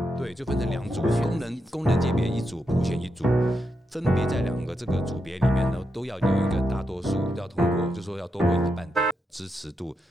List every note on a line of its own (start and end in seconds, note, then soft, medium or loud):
0.00 0.15 F2 medium
0.00 0.15 C3 soft
0.00 0.15 F3 medium
0.00 0.15 A3 soft
0.00 0.15 F4 soft
0.47 0.71 C2 medium
0.47 0.71 C3 soft
0.47 0.71 F3 soft
0.47 0.71 A3 soft
0.47 0.71 F4 medium
0.76 1.03 G#1 medium
0.83 0.90 G1 soft
0.90 0.97 G#1 medium
0.97 1.04 A1 medium
1.03 1.27 A#1 medium
1.03 1.27 A#2 medium
1.03 1.26 C#3 medium
1.03 1.27 G#3 medium
1.03 1.27 A#3 medium
1.03 1.27 F4 medium
1.86 2.09 F1 medium
1.86 2.09 F2 medium
1.86 2.09 C#3 medium
1.86 2.09 G#3 medium
1.86 2.09 A#3 medium
1.86 2.09 F4 medium
2.13 2.36 A#1 medium
2.13 2.37 A#1 medium
2.13 2.37 A#2 medium
2.13 2.37 C#3 soft
2.13 2.37 G#3 soft
2.13 2.37 A#3 soft
2.13 2.37 F4 medium
2.68 2.92 F1 medium
2.68 2.92 F2 medium
2.68 2.92 C#3 soft
2.68 2.92 G#3 soft
2.68 2.92 A#3 soft
2.68 2.92 F4 medium
3.24 3.47 B1 medium
3.24 3.47 B2 medium
3.24 3.47 D#3 medium
3.24 3.47 G#3 medium
3.24 3.47 B3 medium
3.24 3.47 F#4 medium
4.05 4.28 F#1 medium
4.05 4.29 F#1 medium
4.05 4.29 F#2 medium
4.05 4.29 D#3 medium
4.05 4.29 G#3 medium
4.05 4.29 B3 medium
4.05 4.29 F#4 medium
4.33 4.56 B1 medium
4.33 4.56 B1 soft
4.33 4.56 B2 medium
4.33 4.56 D#3 soft
4.33 4.56 G#3 soft
4.33 4.56 B3 soft
4.87 5.10 F#1 medium
4.87 5.11 F#1 medium
4.87 5.11 F#2 medium
4.87 5.11 D#3 soft
4.87 5.11 G#3 soft
4.87 5.11 B3 soft
4.87 5.11 F#4 medium
5.42 5.65 C2 medium
5.42 5.65 C3 medium
5.42 5.65 G3 medium
5.42 5.65 A#3 medium
5.42 5.65 E4 medium
6.22 6.46 G1 medium
6.22 6.46 G2 medium
6.22 6.45 C3 medium
6.22 6.46 G3 medium
6.22 6.46 A#3 medium
6.22 6.46 E4 medium
6.49 6.73 C2 medium
6.49 6.73 C3 medium
6.49 6.73 G3 soft
6.49 6.74 A#3 soft
6.49 6.74 E4 medium
7.04 7.27 G1 medium
7.04 7.27 G2 medium
7.04 7.27 C3 medium
7.04 7.27 G3 soft
7.04 7.27 A#3 soft
7.04 7.28 E4 medium
7.58 7.81 F2 medium
7.58 7.81 C#3 medium
7.58 7.81 F3 medium
7.58 7.82 A#3 medium
7.58 7.82 F4 medium
8.40 8.63 F2 medium
8.40 8.64 F2 medium
8.40 8.63 C#3 medium
8.40 8.63 F3 medium
8.40 8.63 A#3 medium
8.40 8.63 F4 medium
8.96 9.11 D#4 medium
8.96 9.11 A4 medium
8.96 9.11 C5 medium